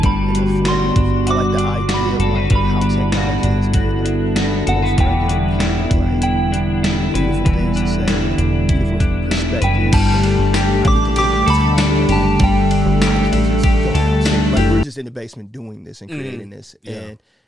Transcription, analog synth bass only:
\new Staff \with { instrumentName = "Analog synth bass" } { \clef bass \time 4/4 \key g \major \tempo 4 = 97 g,,4. g,,2 fis,,8 | g,,4. g,,2 fis,,8 | e,,4. e,,2 fis,,8 | e,,4. e,,2 fis,,8 |
g,,8. g,,8. a,,4 d,4 fis,,8 | g,,8. g,,8. a,,4 d,4 fis,,8 | }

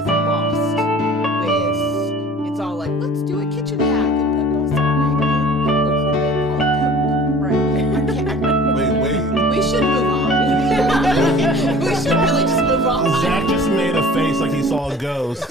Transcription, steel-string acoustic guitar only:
\new Staff \with { instrumentName = "Steel-string acoustic guitar" } { \time 4/4 \key d \major \tempo 4 = 65 << { <g d' e'>8 e'8 <g d' e'>2~ <g d' e'>8 g8 | <a d' fis'>4. a4 <a d' fis'>8 d'4 | <a fis'>4. a4 <a cis' fis'>8 cis'4 | <g cis' a'>4. g4 <g cis' a'>8 cis'4 | } \\ { a,2. d4 | d,4 d2. | d,4 d2. | cis4 e2. | } >> }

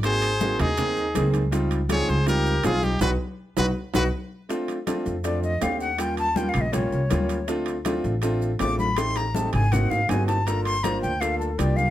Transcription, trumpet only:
\new Staff \with { instrumentName = "Trumpet" } { \time 4/4 \key f \mixolydian \tempo 4 = 161 c''4. aes'2 r8 | r4 des''8 c''8 bes'4 aes'8 g'8 | b'8 r4 b'8 r8 b'8 r4 | r1 |
r1 | r1 | r1 | r1 | }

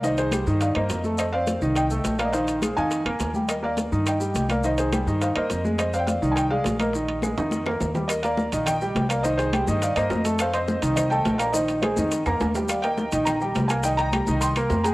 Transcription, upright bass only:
\new Staff \with { instrumentName = "Upright bass" } { \clef bass \time 4/4 \key ees \major \tempo 4 = 209 c,4. g,4 g,8 f,4~ | f,4. c,4. bes,,4~ | bes,,4. f,4 f,8 ees,4~ | ees,4. g,4. c,4~ |
c,4. g,4 g,8 f,4~ | f,4. c,4. bes,,4~ | bes,,4. f,4. ees,4~ | ees,4. bes,,4. c,4~ |
c,4. g,4 g,8 f,4~ | f,4. c,4. bes,,4~ | bes,,4. f,4 f,8 ees,4~ | ees,4. bes,,4. c,4~ |
c,4. c,4. f,4 | }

